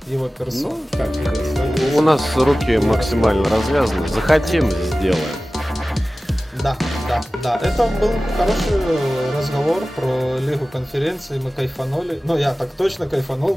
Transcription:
0.93 D2 F3 A3 D4 A4 D5, kick, closed hi-hat
1.14 closed hi-hat
1.25 D5, kick
1.35 closed hi-hat
1.56 F5, kick, cross-stick, closed hi-hat
1.77 snare, closed hi-hat
1.98 cross-stick, closed hi-hat
2.19 D2, closed hi-hat
2.40 D2, open hi-hat
2.61 D2 F5, kick, closed hi-hat
2.82 closed hi-hat
2.93 F5, kick
3.03 closed hi-hat
3.24 A5, kick, cross-stick, closed hi-hat
3.45 D2, snare, closed hi-hat
3.66 closed hi-hat
3.87 C2, closed hi-hat
3.98 cross-stick
4.08 D#1, open hi-hat
4.19 cross-stick
4.29 D2 D5, kick, closed hi-hat
4.50 closed hi-hat
4.61 D5, kick
4.71 closed hi-hat
4.92 F5, kick, cross-stick, closed hi-hat
5.12 snare, closed hi-hat
5.33 cross-stick, closed hi-hat
5.54 D2, closed hi-hat
5.75 D2, open hi-hat
5.96 kick, closed hi-hat
6.17 closed hi-hat
6.29 kick
6.38 closed hi-hat
6.59 kick, cross-stick, closed hi-hat
6.80 D2, snare, closed hi-hat
7.01 closed hi-hat
7.22 closed hi-hat
7.34 cross-stick
7.43 open hi-hat
7.55 cross-stick
7.64 D1 A3 D4 F4 D5 F5, kick, crash
8.48 snare
8.60 snare
8.69 kick

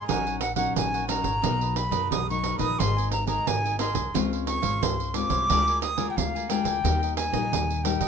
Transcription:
0.07 A#1 A#2 F#3 C#4 D#4 A#4 C#5 F#5 G#5, pandeiro
0.26 A#4 C#5 F#5, pandeiro
0.41 F#5, muted cavaquinho stroke, pandeiro
0.56 F#3 C#4 D#4 A#4 C#5 F#5, pandeiro
0.76 A#1 A#2 G#5, pandeiro
0.94 A#4 C#5 F#5, pandeiro
1.08 F#3 C#4 D#4 A#4 C#5 F#5 A#5, pandeiro
1.23 G#1 A#4 C#5 F#5, pandeiro
1.42 B1 B2 F#3 A#3 D#4 A#4 B4 D#5, pandeiro
1.61 A#4 B4 D#5, pandeiro
1.76 B5, muted cavaquinho stroke, pandeiro
1.91 F#2 F#3 A#3 D#4 A#4 B4 D#5, pandeiro
2.11 B1 F#2 D#6, pandeiro
2.30 F#3 A#3 D#4 C#6, pandeiro
2.44 D#4 A#4 B4 D#5, pandeiro
2.59 A#1 D#3 A#3 D#4 A#4 B4 D#5 D#6, pandeiro
2.79 G#1 G#2 G#4 A#4 D#5 G#5 C6, pandeiro
2.97 A#4 D#5 G#5, pandeiro
3.12 A#5, muted cavaquinho stroke, pandeiro
3.26 D#3 A#3 D#4 A#4 D#5 G#5 A#5, pandeiro
3.46 G#1 D#3 G#5, pandeiro
3.65 A#4 D#5 G#5, pandeiro
3.79 D#3 A#3 D#4 G#4 A#4 D#5 G#5 C6, pandeiro
3.95 C2 A#4 D#5 G#5, pandeiro
4.14 C#2 C#3 G#3 C4 F4 C5 C#5 F5, pandeiro
4.33 C5 C#5 F5, pandeiro
4.47 C#6, muted cavaquinho stroke, pandeiro
4.62 G#1 G#3 F4 C5 C#5 F5, pandeiro
4.82 C#2 G#2 C6, pandeiro
5.00 pandeiro
5.14 G#3 C4 F4 C5 C#5 F5 D6, pandeiro
5.30 C2 C5 C#5 F5, pandeiro
5.49 D2 D3 G#3 A#3 D4 F4 A#4 D5 G#5, pandeiro
5.67 A#4 D5 G#5, pandeiro
5.82 D#6, muted cavaquinho stroke, pandeiro
5.97 G#3 A#3 F4 A#4 D5 G#5, pandeiro
6.10 G5
6.17 D2 D3 F5, pandeiro
6.35 A#4 D5 G#5, pandeiro
6.49 G#3 A#3 D4 F4 A#4 D5 G5 G#5, pandeiro
6.64 D2 A#4 D5 G#5, pandeiro
6.84 D#2 D#3 G3 A#3 D#4 G4 A#4 D#5 G5, pandeiro
7.02 A#4 D#5 G5, pandeiro
7.16 G#5, muted cavaquinho stroke, pandeiro
7.32 A#1 G3 A#3 D#4 A#4 D#5, pandeiro
7.52 D#2 A#2, pandeiro
7.70 pandeiro
7.84 G3 A#3 D#4 G4 A#4 D#5 G5, pandeiro
8.00 D#3 A#4 D#5 G5, pandeiro

